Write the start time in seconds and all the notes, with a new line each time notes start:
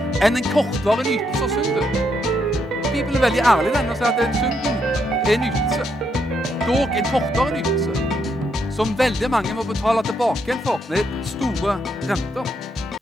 Already playing: E2 G2 D3 B3 D4 G4 D5
0.13 D3 B4, kick, muted conga, shekere
0.43 G2 B3, cross-stick, closed hi-hat, high conga, low agogo, shekere
0.73 G2 G4, kick, high conga, shekere
0.92 cross-stick, low agogo
1.04 D4 A4, closed hi-hat, shekere
1.21 F#4
1.34 C2 C3 G4, kick, cross-stick, muted conga, low agogo, shekere
1.51 G#4
1.63 E3 A4, closed hi-hat, muted conga, low conga, shekere
1.80 C2 B4, cross-stick, low agogo
1.93 G3 C5, kick, high conga, shekere
2.12 B4
2.23 A1 C4 A4, cross-stick, closed hi-hat, muted conga, low agogo, shekere
2.41 G#4
2.53 E3, muted clean electric guitar stroke, kick, muted conga, shekere
2.71 B4
2.84 C2 G3 D5, cross-stick, closed hi-hat, high conga, low agogo, shekere
3.01 B4
3.14 C2 E4 C5, kick, high conga, shekere
3.31 E4, cross-stick, low agogo
3.44 C4 G4, closed hi-hat, shekere
3.60 C5
3.74 D2 D3 A3 D4 D5, muted clean electric guitar stroke, kick, cross-stick, muted conga, low agogo, shekere
3.91 muted clean electric guitar stroke
4.04 A3 F#5, closed hi-hat, muted conga, shekere
4.20 D2 G5, cross-stick, low agogo
4.34 B3 F#5, kick, high conga, shekere
4.51 D4 E5
4.64 C2 F#4 D5, cross-stick, closed hi-hat, muted conga, low agogo, shekere
4.82 C5
4.94 A3 D5, kick, muted conga, shekere
5.12 F#5
5.24 D2 D4 A5, cross-stick, closed hi-hat, high conga, low agogo, shekere
5.41 G5
5.53 D2 C3 F#5, kick, high conga, shekere
5.71 D5, cross-stick, low agogo
5.84 muted clean electric guitar stroke, closed hi-hat, shekere
6.01 A#4
6.14 E2 B4, kick, cross-stick, muted conga, low agogo, shekere
6.31 C5
6.44 E3, muted clean electric guitar stroke, closed hi-hat, muted conga, low conga, shekere
6.61 E2 E5, cross-stick, low agogo
6.74 G3 G5, kick, high conga, shekere
6.92 F#5
7.05 D2 B3 E5, cross-stick, closed hi-hat, muted conga, low agogo, shekere
7.21 D5
7.34 E3 E5, kick, muted conga, low conga, shekere
7.51 B4
7.64 E2 G4, cross-stick, closed hi-hat, low agogo, shekere
7.81 E4, high conga
7.95 D2 E2 G4, kick, high conga, shekere
8.11 cross-stick, high conga, low agogo
8.24 F#2, closed hi-hat, low conga
8.41 low conga
8.54 G1 G2, kick, cross-stick, closed hi-hat, low agogo, shekere
8.84 D4, closed hi-hat, shekere
8.99 G1, cross-stick, closed hi-hat, low agogo
9.14 D3, kick, closed hi-hat, shekere
9.44 B3, cross-stick, closed hi-hat, low agogo, shekere
9.60 G2, closed hi-hat, shekere
9.75 D4, kick, closed hi-hat, shekere
10.05 B3, cross-stick, closed hi-hat, low agogo, shekere
10.21 closed hi-hat, shekere
10.35 kick, closed hi-hat, shekere
10.51 D4, cross-stick, low agogo
10.65 G4, closed hi-hat, shekere
10.81 closed hi-hat
10.95 C2 C3 E3 G3 C4 E4, kick, cross-stick, closed hi-hat, low agogo, shekere
11.25 closed hi-hat, shekere
11.41 C2, cross-stick, closed hi-hat, low agogo
11.55 E3, kick, closed hi-hat, shekere
11.85 G3, cross-stick, closed hi-hat, low agogo
12.01 C3, closed hi-hat, shekere
12.14 C4, kick, closed hi-hat, shekere
12.45 G3, cross-stick, closed hi-hat, low agogo, shekere
12.61 closed hi-hat, shekere
12.75 C4, kick, closed hi-hat, shekere
12.92 cross-stick, low agogo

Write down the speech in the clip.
enn en kortvarig nytelse av synden? Og Bibelen er veldig ærlig denne og sier at synden er en nytelse. Dog en kortvarig nytelse, som veldig mange må betale tilbake igjen for med store renter.